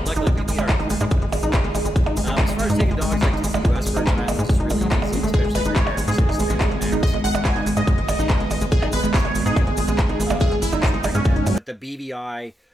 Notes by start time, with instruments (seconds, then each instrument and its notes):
Already playing: ambient pad G#3 G#4
0.06 analog synth bass G#1, open hi-hat, cabasa
0.16 analog synth bass G#1, acid bass D#4, closed hi-hat, cabasa
0.27 acid bass G#3, kick, closed hi-hat, percussion blips, cabasa
0.37 analog synth bass G#1, acid bass G#3, closed hi-hat
0.48 analog synth bass G#1, acid bass G#3, open hi-hat, cabasa
0.58 analog synth bass G#1, acid bass G#3, closed hi-hat, percussion blips, cabasa
0.69 kick, clap, closed hi-hat, cabasa
0.80 analog synth bass G#1, acid bass D#4, closed hi-hat
0.90 analog synth bass G#1, acid bass G#3, open hi-hat, cabasa
1.00 analog synth bass G#2, acid bass G#3, closed hi-hat, percussion blips, cabasa
1.11 acid bass G#3, kick, closed hi-hat, cabasa
1.22 analog synth bass G#1, acid bass G#3, closed hi-hat
1.32 analog synth bass G#1, open hi-hat, percussion blips, cabasa
1.43 analog synth bass A1, acid bass D#4, closed hi-hat, cabasa
1.53 acid bass G#3, kick, clap, closed hi-hat, cabasa
1.64 analog synth bass G#1, acid bass G#3, closed hi-hat
1.75 analog synth bass G#1, acid bass G#3, open hi-hat, percussion blips, cabasa
1.85 analog synth bass G#1, acid bass G#3, closed hi-hat, cabasa
1.96 kick, closed hi-hat, cabasa
2.06 analog synth bass G#1, acid bass D#4, closed hi-hat, percussion blips
2.17 analog synth bass G#1, acid bass G#3, open hi-hat, cabasa
2.27 analog synth bass G#1, acid bass G#3, closed hi-hat, cabasa
2.37 acid bass G#3, kick, clap, closed hi-hat, cabasa
2.49 analog synth bass G#1, acid bass G#3, closed hi-hat, percussion blips
2.59 analog synth bass G#1, open hi-hat, cabasa
2.69 analog synth bass G#2, acid bass D#4, closed hi-hat, cabasa
2.80 acid bass G#3, kick, closed hi-hat, percussion blips, cabasa
2.91 analog synth bass G#1, acid bass G#3, closed hi-hat
3.01 analog synth bass G#1, acid bass G#3, open hi-hat, cabasa
3.12 analog synth bass A1, acid bass G#3, closed hi-hat, cabasa
3.23 kick, clap, closed hi-hat, percussion blips, cabasa
3.33 analog synth bass G#1, acid bass D#4, closed hi-hat
3.44 analog synth bass G#1, acid bass G#3, open hi-hat, cabasa
3.54 analog synth bass G#1, acid bass G#3, closed hi-hat, percussion blips, cabasa
3.65 acid bass G#3, kick, closed hi-hat, cabasa
3.75 analog synth bass G#1, acid bass G#3, closed hi-hat
3.86 analog synth bass G#1, open hi-hat, cabasa
3.96 analog synth bass G#1, acid bass D#4, closed hi-hat, percussion blips, cabasa
4.07 acid bass G#3, kick, clap, closed hi-hat, cabasa
4.18 analog synth bass G#1, acid bass G#3, closed hi-hat
4.28 analog synth bass G#1, acid bass G#3, open hi-hat, percussion blips, cabasa
4.39 analog synth bass G#2, acid bass G#3, closed hi-hat, cabasa
4.49 kick, closed hi-hat, cabasa
4.60 analog synth bass G#1, acid bass D#4, closed hi-hat
4.70 analog synth bass G#1, acid bass F#3, open hi-hat, percussion blips, cabasa
4.81 analog synth bass A1, acid bass F#3, closed hi-hat, cabasa
4.91 acid bass A3, kick, clap, closed hi-hat, cabasa
5.02 analog synth bass G#1, acid bass G#3, closed hi-hat, percussion blips
5.13 analog synth bass G#1, acid bass D#4, open hi-hat, cabasa
5.23 analog synth bass G#1, acid bass A3, closed hi-hat, cabasa
5.33 acid bass G#3, ambient pad B3, supersaw synth G#4, kick, closed hi-hat, cabasa
5.44 analog synth bass G#1, acid bass G#3, closed hi-hat
5.55 analog synth bass G#1, supersaw synth B4, open hi-hat, percussion blips, cabasa
5.65 analog synth bass G#1, acid bass D#4, closed hi-hat, cabasa
5.76 acid bass G#3, supersaw synth C#5, kick, clap, closed hi-hat, cabasa
5.87 analog synth bass G#1, acid bass G#3, closed hi-hat, percussion blips
5.97 analog synth bass G#1, acid bass G#3, open hi-hat, cabasa
6.08 analog synth bass G#2, acid bass G#3, supersaw synth G#4, closed hi-hat, cabasa
6.18 kick, closed hi-hat, cabasa
6.29 analog synth bass G#1, acid bass D#4, closed hi-hat, percussion blips
6.39 analog synth bass G#1, acid bass G#3, open hi-hat, cabasa
6.50 analog synth bass A1, acid bass G#3, closed hi-hat, cabasa
6.61 acid bass G#3, kick, clap, closed hi-hat, percussion blips, cabasa
6.71 analog synth bass G#1, acid bass G#3, closed hi-hat
6.82 analog synth bass G#1, open hi-hat, cabasa
6.92 analog synth bass G#1, acid bass D#4, closed hi-hat, cabasa
7.03 acid bass G#3, supersaw synth D#5, kick, closed hi-hat, percussion blips, cabasa
7.13 analog synth bass G#1, acid bass G#3, closed hi-hat
7.24 analog synth bass G#1, acid bass G#3, supersaw synth F#5, open hi-hat, cabasa
7.35 analog synth bass G#1, acid bass G#3, closed hi-hat, percussion blips, cabasa
7.45 supersaw synth G#5, kick, clap, closed hi-hat, cabasa
7.56 analog synth bass G#1, acid bass D#4, closed hi-hat
7.66 analog synth bass G#1, acid bass G#3, open hi-hat, cabasa
7.77 analog synth bass G#2, acid bass G#3, supersaw synth D#5, closed hi-hat, percussion blips, cabasa
7.87 acid bass G#3, kick, closed hi-hat, cabasa
7.98 analog synth bass G#1, acid bass G#3, closed hi-hat
8.09 analog synth bass G#1, open hi-hat, percussion blips, cabasa
8.19 analog synth bass A1, acid bass D#4, closed hi-hat, cabasa
8.29 acid bass G#3, kick, clap, closed hi-hat, cabasa
8.40 analog synth bass G#1, acid bass G#3, closed hi-hat
8.51 analog synth bass G#1, acid bass G#3, open hi-hat, percussion blips, cabasa
8.61 analog synth bass G#1, acid bass G#3, closed hi-hat, cabasa
8.72 supersaw synth G#4, kick, closed hi-hat, cabasa
8.82 analog synth bass G#1, acid bass D#4, closed hi-hat, percussion blips
8.92 analog synth bass G#1, acid bass G#3, supersaw synth B4, open hi-hat, cabasa
9.04 analog synth bass G#1, acid bass G#3, closed hi-hat, cabasa
9.14 acid bass G#3, supersaw synth C#5, kick, clap, closed hi-hat, cabasa
9.25 analog synth bass G#1, acid bass G#3, closed hi-hat, percussion blips
9.35 analog synth bass G#1, open hi-hat, cabasa
9.46 analog synth bass G#2, acid bass D#4, supersaw synth G#4, closed hi-hat, cabasa
9.56 acid bass G#3, kick, closed hi-hat, percussion blips, cabasa
9.67 analog synth bass G#1, acid bass G#3, closed hi-hat
9.77 analog synth bass G#1, acid bass G#3, open hi-hat, cabasa
9.88 analog synth bass A1, acid bass G#3, closed hi-hat, cabasa
9.98 kick, clap, closed hi-hat, percussion blips, cabasa
10.09 analog synth bass G#1, acid bass D#4, closed hi-hat
10.20 analog synth bass G#1, acid bass G#3, open hi-hat, cabasa
10.30 analog synth bass G#1, acid bass G#3, closed hi-hat, percussion blips, cabasa
10.40 acid bass G#3, supersaw synth G#4, kick, closed hi-hat, cabasa
10.51 analog synth bass G#1, acid bass G#3, closed hi-hat
10.62 analog synth bass G#1, supersaw synth E4, open hi-hat, cabasa
10.72 analog synth bass G#1, acid bass D#4, closed hi-hat, percussion blips, cabasa
10.83 acid bass G#3, supersaw synth D#4, kick, clap, closed hi-hat, cabasa
10.94 analog synth bass G#1, acid bass G#3, closed hi-hat
11.04 analog synth bass G#1, acid bass G#3, open hi-hat, percussion blips, cabasa
11.14 analog synth bass G#2, acid bass G#3, supersaw synth C#4, closed hi-hat, cabasa
11.25 kick, closed hi-hat, cabasa
11.36 analog synth bass G#1, acid bass D#4, closed hi-hat
11.46 analog synth bass G#2, acid bass F#3, open hi-hat, percussion blips, cabasa